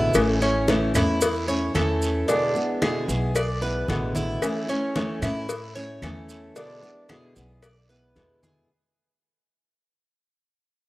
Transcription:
Already playing: steel-string acoustic guitar B2 D3 G#3 B3 E4, cuban tres E4
0.14 upright bass A1, steel-string acoustic guitar E3 A3 C#4 E4, cowbell, high conga, long guiro, claves, maracas
0.41 steel-string acoustic guitar A3 C#4 E4, cuban tres C#4, high conga, maracas
0.68 steel-string acoustic guitar E3 A3 C#4 E4, cowbell, high conga, short guiro, maracas
0.94 upright bass E2, steel-string acoustic guitar A3 C#4 E4, cuban tres E4, cowbell, high conga, low conga, short guiro, claves, maracas
1.21 muted steel-string acoustic guitar stroke, cowbell, high conga, long guiro, maracas
1.48 steel-string acoustic guitar A3 C#4 E4, cuban tres C#5, high conga, maracas
1.74 upright bass E2, steel-string acoustic guitar E3 A3 C#4 E4, cuban tres A4, cowbell, high conga, short guiro, claves, maracas
2.02 short guiro, maracas
2.28 steel-string acoustic guitar B2 D3 G#3 B3 E4, cuban tres D4, cowbell, high conga, long guiro, maracas
2.55 steel-string acoustic guitar G#3 B3 E4, high conga, maracas
2.81 steel-string acoustic guitar B2 D3 G#3 B3 E4, cuban tres G#4, cowbell, high conga, short guiro, claves, maracas
3.08 upright bass B1, steel-string acoustic guitar G#3 B3 E4, high conga, short guiro, maracas
3.35 cuban tres D5, muted steel-string acoustic guitar stroke, cowbell, high conga, long guiro, claves, maracas
3.61 steel-string acoustic guitar G#3 B3 E4, cuban tres B4, high conga, maracas
3.88 upright bass A1, steel-string acoustic guitar B2 D3 G#3 B3 E4, cowbell, high conga, short guiro, maracas
4.15 cuban tres E4, high conga, short guiro, maracas
4.42 steel-string acoustic guitar E3 A3 C#4 E4, cowbell, high conga, long guiro, claves, maracas
4.68 steel-string acoustic guitar A3 C#4 E4, cuban tres C#4, high conga, maracas
4.96 steel-string acoustic guitar E3 A3 C#4 E4, cowbell, high conga, short guiro, maracas
5.22 upright bass A2, steel-string acoustic guitar A3 C#4 E4, cuban tres E4, cowbell, high conga, low conga, short guiro, claves, maracas
5.49 muted steel-string acoustic guitar stroke, cowbell, high conga, long guiro, maracas
5.75 steel-string acoustic guitar A3 C#4 E4, cuban tres C#5, high conga, maracas
6.02 upright bass E2, steel-string acoustic guitar E3 A3 C#4 E4, cuban tres A4, cowbell, high conga, short guiro, claves, maracas
6.29 short guiro, maracas
6.56 steel-string acoustic guitar B2 D3 G#3 B3 E4, cuban tres D4, cowbell, high conga, long guiro, maracas
6.82 steel-string acoustic guitar G#3 B3 E4, high conga, maracas
7.09 steel-string acoustic guitar B2 D3 G#3 B3 E4, cuban tres G#4, cowbell, high conga, short guiro, claves, maracas
7.36 upright bass B1, steel-string acoustic guitar G#3 B3 E4, high conga, short guiro, maracas
7.62 cuban tres D5, muted steel-string acoustic guitar stroke, cowbell, high conga, long guiro, claves, maracas
7.89 steel-string acoustic guitar G#3 B3 E4, cuban tres B4, high conga, maracas
8.16 upright bass E2, steel-string acoustic guitar B2 D3 G#3 B3 E4, cowbell, high conga, short guiro, maracas
8.43 cuban tres G#4, high conga, short guiro, maracas

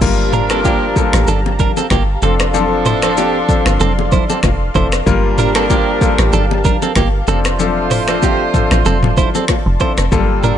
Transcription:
0.01 log drum bass G1, horn section F3 D4 A#4, grand piano G3 A#3 F4 A#4, analog synth pad G4 F5 A5 A#5, kick, crash, low conga, shaker
0.33 clean electric guitar D4 A#4, mid tom, high bongo, shaker
0.50 grand piano G3 A#3 F4 A#4, clean electric guitar C4 A4, finger snap, cross-stick, shaker
0.65 clean electric guitar A#3 G4, kick, high bongo, shaker
0.96 grand piano G3 A#3 F4 A4, kick, shaker
1.13 log drum bass A1, finger snap, cross-stick, high bongo, shaker
1.28 log drum bass G1, clean electric guitar D4 A4, low conga, shaker
1.46 low bongo
1.59 clean electric guitar D4 A#4, kick, low conga, shaker
1.77 clean electric guitar C4 A4, low bongo, shaker
1.90 log drum bass G1, clean electric guitar A#3 G4, finger snap, kick, cross-stick, high bongo, shaker
2.22 log drum bass F1, grand piano F3 C4 D4 A4, horn section F3 D4 A4, clean electric guitar C4 A4, analog synth pad A4 D5 C6, shaker
2.40 finger snap, cross-stick, shaker
2.54 grand piano F3 C4 D4 A4, low conga, shaker
2.86 clean electric guitar E4 C5, mid tom, high bongo, shaker
3.02 grand piano F3 C4 D4 A4, clean electric guitar C4 A4, finger snap, cross-stick, shaker
3.17 clean electric guitar C4 G4, high bongo, shaker
3.49 grand piano F3 C4 D4 A4, kick, shaker
3.66 log drum bass G1, finger snap, cross-stick, high bongo, shaker
3.80 log drum bass F1, clean electric guitar C4 A4, low conga, shaker
3.99 low bongo
4.12 clean electric guitar E4 C5, kick, low conga, shaker
4.30 clean electric guitar C4 A4, low bongo, shaker
4.43 log drum bass F1, finger snap, kick, cross-stick, high bongo, shaker
4.75 log drum bass F1, grand piano F3 C4 D4 A4, clean electric guitar E4 C5, kick, shaker
4.92 finger snap, cross-stick, shaker
5.06 log drum bass G1, horn section F3 D4 A#4, grand piano G3 A#3 F4 A#4, analog synth pad G4 A#4 A5, kick, low conga, shaker
5.38 clean electric guitar D4 A#4, mid tom, high bongo, shaker
5.55 grand piano G3 A#3 F4 A#4, clean electric guitar C4 A4, finger snap, cross-stick, shaker
5.70 clean electric guitar A#3 G4, kick, high bongo, shaker
6.01 grand piano G3 A#3 F4 A4, kick, shaker
6.18 log drum bass A1, finger snap, cross-stick, high bongo, shaker
6.33 log drum bass G1, clean electric guitar D4 A4, low conga, shaker
6.51 low bongo
6.65 clean electric guitar D4 A#4, kick, low conga, shaker
6.82 clean electric guitar C4 A4, low bongo, shaker
6.96 log drum bass G1, clean electric guitar A#3 G4, finger snap, kick, cross-stick, high bongo, shaker
7.28 log drum bass F1, grand piano F3 C4 D4 A4, horn section A3 F4 C5, clean electric guitar C4 A4, analog synth pad D5 A5 C6, shaker
7.45 finger snap, cross-stick, shaker
7.59 grand piano F3 C4 D4 A4, low conga, shaker
7.91 clean electric guitar E4 C5, mid tom, open hi-hat, shaker
8.08 grand piano F3 C4 D4 A4, clean electric guitar C4 A4, finger snap, cross-stick, shaker
8.23 clean electric guitar C4 G4, kick, high bongo, shaker
8.54 grand piano F3 C4 D4 A4, kick, mid tom, shaker
8.71 log drum bass A1, finger snap, cross-stick, high bongo, shaker
8.85 log drum bass F1, clean electric guitar C4 A4, low conga, shaker
9.03 mid tom, low bongo
9.17 clean electric guitar E4 C5, kick, low conga, shaker
9.35 clean electric guitar C4 A4, low bongo, shaker
9.48 finger snap, kick, cross-stick, high bongo, shaker
9.66 log drum bass F1
9.80 grand piano F3 C4 D4 A4, clean electric guitar E4 C5, kick, shaker
9.98 log drum bass F1, finger snap, cross-stick, shaker
10.12 log drum bass G1, grand piano G3 A#3 F4 A4, horn section A#3 A4 D5, analog synth pad G5, kick, low conga, shaker
10.43 clean electric guitar D4 A#4, mid tom, high bongo, shaker

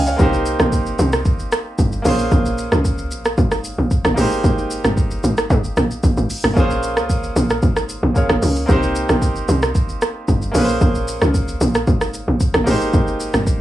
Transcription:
Already playing: log drum bass C#2, grand piano A#3 C#4 F4 G#4 C5 D#5 F5 G5 G#5
0.07 grand piano C#5 F5, shaker
0.17 log drum bass C2, grand piano A#3 C4 D#4, kick, shaker
0.21 grand piano G4 C5
0.33 shaker
0.46 shaker
0.60 log drum bass A#1, cross-stick, shaker
0.72 kick, shaker
0.86 shaker
0.99 log drum bass C2, shaker
1.13 cross-stick, shaker
1.25 kick, shaker
1.39 shaker
1.52 cross-stick, shaker
1.79 log drum bass G1, kick, shaker
1.92 shaker
2.02 log drum bass A#1, grand piano A#3 C#4 F4, open hi-hat, shaker
2.07 grand piano G#4 C5
2.19 shaker
2.32 log drum bass A#1, kick, shaker
2.46 shaker
2.58 shaker
2.72 log drum bass C#2, cross-stick, shaker
2.85 kick, shaker
2.98 shaker
3.11 log drum bass A#1, shaker
3.25 cross-stick, shaker
3.38 log drum bass G#1, kick, shaker
3.52 cross-stick, shaker
3.64 shaker
3.78 log drum bass A#1
3.91 kick, shaker
4.05 log drum bass A#1, cross-stick, shaker
4.14 log drum bass G#1, grand piano A#3 D#4 G4, open hi-hat, shaker
4.19 grand piano G#4 C5
4.32 shaker
4.44 log drum bass G#1, kick, shaker
4.58 shaker
4.71 shaker
4.85 log drum bass G1, cross-stick, shaker
4.97 kick, shaker
5.11 shaker
5.24 log drum bass G#1, shaker
5.38 cross-stick, shaker
5.50 log drum bass G#2, kick, shaker
5.64 shaker
5.77 log drum bass A#1, cross-stick, shaker
5.91 shaker
6.03 log drum bass A#1, kick, shaker
6.17 log drum bass G#1, shaker
6.30 open hi-hat, shaker
6.44 log drum bass G1, cross-stick, shaker
6.54 log drum bass A#1, grand piano A#3 C#4 F4, kick, shaker
6.58 grand piano G#4 C5
6.70 shaker
6.83 shaker
6.97 log drum bass C#2, cross-stick, shaker
7.10 kick, shaker
7.23 shaker
7.36 log drum bass A#1, shaker
7.50 cross-stick, shaker
7.63 log drum bass G#1, kick, shaker
7.77 cross-stick, shaker
7.89 shaker
8.03 log drum bass A#1
8.14 grand piano A#3 C#4 F4 G#4 C#5, kick, shaker
8.29 log drum bass A#1, cross-stick, shaker
8.42 log drum bass C#2, open hi-hat, shaker
8.56 shaker
8.66 log drum bass C2, grand piano A#3 C4 D#4, kick, shaker
8.71 grand piano G4 C5
8.83 shaker
8.95 shaker
9.09 log drum bass A#1, cross-stick, shaker
9.22 kick, shaker
9.36 shaker
9.49 log drum bass C2, shaker
9.62 cross-stick, shaker
9.75 kick, shaker
9.89 shaker
10.02 cross-stick, shaker
10.28 log drum bass G1, kick, shaker
10.42 shaker
10.52 log drum bass A#1, grand piano A#3 C#4 F4, open hi-hat, shaker
10.56 grand piano G#4 B4
10.64 grand piano C5
10.69 shaker
10.81 log drum bass A#1, kick, shaker
10.95 shaker
11.08 shaker
11.22 log drum bass C#2, cross-stick, shaker
11.34 kick, shaker
11.48 shaker
11.61 log drum bass A#1, shaker
11.75 cross-stick, shaker
11.87 log drum bass G#1, kick, shaker
12.01 cross-stick, shaker
12.14 shaker
12.28 log drum bass A#1
12.40 kick, shaker
12.54 log drum bass A#1, cross-stick, shaker
12.64 log drum bass G#1, grand piano A#3 D#4 G4, open hi-hat, shaker
12.69 grand piano G#4 C5
12.81 shaker
12.94 log drum bass G#1, kick, shaker
13.08 shaker
13.20 shaker
13.34 log drum bass G1, cross-stick, shaker
13.47 kick, shaker

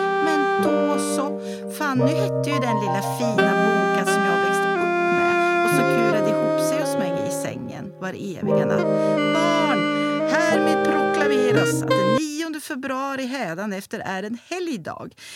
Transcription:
Already playing: reed electric piano F3 G#3 C4 A#4 D#5, tenor saxophone G4
0.59 reed electric piano G3 G4 A4
0.65 tenor saxophone D4, reed electric piano D5 F5
0.69 reed electric piano A#4
1.95 reed electric piano C3 C4
1.99 reed electric piano A#4 D5
2.03 reed electric piano D#5
2.52 reed electric piano C6
2.68 reed electric piano A#5
2.87 reed electric piano G5
3.03 reed electric piano F5
3.22 reed electric piano D#5
3.34 reed electric piano F3 C4 G4
3.38 reed electric piano G#3, tenor saxophone G4
3.42 reed electric piano D#5
4.07 tenor saxophone G4
4.76 tenor saxophone F4
5.71 reed electric piano D#3 C#4
5.76 reed electric piano F4 G4
5.80 reed electric piano C5
6.12 tenor saxophone D#4
6.82 tenor saxophone C#4
8.43 reed electric piano D#3 G#3 G4
8.48 reed electric piano A#4 C5 D5
8.77 tenor saxophone F4
8.83 tenor saxophone D#4
9.17 tenor saxophone D4
10.20 tenor saxophone D#4
10.50 reed electric piano G#3 D#4 A#4 C5 D5 G5, tenor saxophone G4
11.23 tenor saxophone G#4
11.50 reed electric piano C3 C4
11.54 reed electric piano D4 D#4 A#4, tenor saxophone A#4
11.91 tenor saxophone C5

